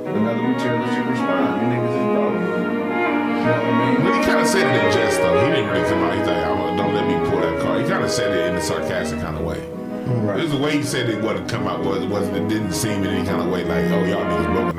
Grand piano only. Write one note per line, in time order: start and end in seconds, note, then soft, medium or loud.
0.06 0.24 D#2 medium
0.24 0.42 A#3 soft
0.24 0.41 D#4 soft
0.24 0.42 F#4 medium
0.44 0.61 A#3 soft
0.44 0.61 D#4 soft
0.44 0.61 F#4 medium
0.63 0.80 A#3 soft
0.63 0.80 D#4 soft
0.63 0.81 F#4 medium
0.82 0.99 A#3 soft
0.82 0.99 D#4 soft
0.82 0.99 F#4 medium
1.01 1.18 A#3 soft
1.01 1.18 D#4 soft
1.01 1.18 F#4 soft
1.19 1.37 G#2 medium
1.37 1.55 B3 medium
1.37 1.55 F4 medium
1.37 1.56 G#4 medium
1.57 1.74 B3 medium
1.57 1.74 F4 medium
1.57 1.74 G#4 medium
1.76 1.93 B3 medium
1.76 1.93 F4 soft
1.76 1.93 G#4 medium
1.95 2.12 B3 soft
1.95 2.12 F4 medium
2.14 2.31 B3 soft
2.14 2.31 F4 soft
2.14 2.31 G#4 medium
2.33 2.51 G#2 medium
2.52 2.68 A#3 medium
2.52 2.69 D4 medium
2.52 2.69 A#4 medium
2.70 2.87 A#3 medium
2.70 2.87 D4 medium
2.70 2.87 A#4 medium
2.89 3.06 A#3 soft
2.89 3.06 D4 medium
2.89 3.06 A#4 medium
3.07 3.24 A#3 medium
3.07 3.25 D4 medium
3.07 3.25 A#4 medium
3.26 3.43 A#3 medium
3.26 3.43 D4 medium
3.26 3.44 A#4 medium
3.44 3.63 F#2 medium
3.63 3.80 A#3 medium
3.63 3.80 D#4 medium
3.63 3.80 A#4 medium
3.82 3.99 A#3 medium
3.82 3.99 D#4 medium
3.82 3.99 A#4 medium
4.02 4.18 A#3 medium
4.02 4.19 D#4 medium
4.02 4.19 A#4 medium
4.20 4.37 A#3 medium
4.20 4.37 D#4 medium
4.20 4.37 A#4 medium
4.39 4.55 A#3 medium
4.39 4.56 D#4 medium
4.39 4.56 A#4 medium
4.58 4.75 A#1 medium
4.75 4.92 C#4 medium
4.75 4.92 D#4 medium
4.75 4.92 A#4 medium
4.94 5.11 C#4 medium
4.94 5.11 D#4 medium
4.94 5.11 A#4 medium
5.12 5.29 C#4 medium
5.12 5.29 D#4 medium
5.12 5.30 A#4 medium
5.31 5.47 C#4 medium
5.31 5.48 D#4 medium
5.31 5.48 A#4 medium
5.49 5.66 C#4 medium
5.49 5.67 D#4 medium
5.49 5.67 A#4 medium
5.67 5.86 B1 medium
5.87 6.04 B3 medium
5.87 6.04 D#4 medium
5.87 6.04 G#4 medium
6.06 6.23 B3 medium
6.06 6.23 D#4 medium
6.06 6.23 G#4 medium
6.25 6.42 B3 medium
6.25 6.42 D#4 medium
6.25 6.42 G#4 medium
6.44 6.61 B3 soft
6.44 6.61 D#4 medium
6.44 6.61 G#4 medium
6.63 6.80 B3 soft
6.63 6.80 D#4 soft
6.63 6.80 G#4 medium
6.82 7.00 E2 medium
7.00 7.17 B3 medium
7.00 7.17 E4 medium
7.00 7.17 G#4 medium
7.19 7.36 B3 soft
7.19 7.36 E4 soft
7.19 7.37 G#4 soft
7.39 7.57 C#2 medium
7.58 7.75 A#3 soft
7.58 7.75 E4 soft
7.58 7.76 A#4 soft
7.78 7.96 A#3 soft
7.78 7.96 E4 soft
7.78 7.96 A#4 soft
7.98 8.16 D#2 medium
8.17 8.34 G#3 soft
8.17 8.35 G#4 soft
8.17 8.35 B4 soft
8.37 8.54 G#3 soft
8.37 8.54 G#4 soft
8.37 8.54 B4 soft
8.57 8.75 D#2 medium
8.75 8.92 A#3 soft
8.75 8.93 G4 soft
8.75 8.93 A#4 soft
8.95 9.12 A#3 soft
8.95 9.12 G4 soft
8.95 9.13 A#4 soft
9.14 9.32 G#2 soft
9.34 9.51 G#3 soft
9.34 9.51 D#4 soft
9.34 9.51 B4 soft
9.53 9.69 G#3 soft
9.53 9.70 D#4 soft
9.53 9.70 B4 soft
9.71 9.88 G#3 soft
9.71 9.89 D#4 soft
9.71 9.89 B4 soft
9.90 10.07 G#3 soft
9.90 10.07 D#4 soft
9.90 10.07 B4 soft
10.10 10.26 G#3 soft
10.10 10.26 D#4 soft
10.10 10.26 B4 soft
10.28 10.46 A#1 soft
10.47 10.64 C#4 soft
10.47 10.64 D#4 soft
10.47 10.64 A#4 soft
10.65 10.82 C#4 soft
10.65 10.82 D#4 soft
10.65 10.82 A#4 soft
10.84 11.01 C#4 soft
10.84 11.01 D#4 soft
10.84 11.01 A#4 soft
11.02 11.19 C#4 soft
11.02 11.20 D#4 soft
11.02 11.20 A#4 soft
11.22 11.39 C#4 soft
11.22 11.39 D#4 soft
11.22 11.39 A#4 soft
11.39 11.58 B1 soft
11.58 11.75 B3 soft
11.58 11.76 D#4 soft
11.58 11.76 G#4 soft
11.78 11.95 B3 soft
11.78 11.95 D#4 soft
11.78 11.95 G#4 soft
11.97 12.14 B3 soft
11.97 12.14 D#4 soft
11.97 12.14 G#4 soft
12.16 12.33 B3 soft
12.16 12.33 D#4 soft
12.16 12.33 G#4 soft
12.35 12.51 B3 soft
12.35 12.52 D#4 soft
12.35 12.52 G#4 soft
12.53 12.71 G#2 medium
12.72 12.88 B3 soft
12.72 12.88 D#4 soft
12.72 12.89 G#4 soft
12.89 13.06 B3 soft
12.89 13.07 D#4 soft
12.89 13.07 G#4 soft
13.09 13.25 B3 soft
13.09 13.25 D#4 soft
13.09 13.26 G#4 soft
13.27 13.44 B3 soft
13.27 13.44 D#4 soft
13.27 13.44 G#4 soft
13.45 13.62 B3 soft
13.45 13.63 D#4 soft
13.45 13.63 G#4 soft
13.64 13.82 G#2 soft
13.83 13.99 B3 soft
13.83 14.00 D#4 soft
13.83 14.00 F4 medium
14.02 14.18 B3 soft
14.02 14.19 D#4 soft
14.02 14.19 F4 soft
14.21 14.39 G#2 medium
14.40 14.56 A#3 soft
14.40 14.57 D4 soft
14.40 14.57 F4 soft
14.58 14.71 A#3 soft
14.58 14.71 D4 soft
14.58 14.71 F4 soft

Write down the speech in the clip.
another materialistic response. You niggas is broke. You know what I mean? But he kind of said it in jest, though. He didn't really come out. He's like, I'm, "Don't let me pull that car." He kind of said it in a sarcastic kind of way. right. It was the way he said it. Wasn't come out was was it didn't seem in any kind of way like, "Oh, y'all niggas broken.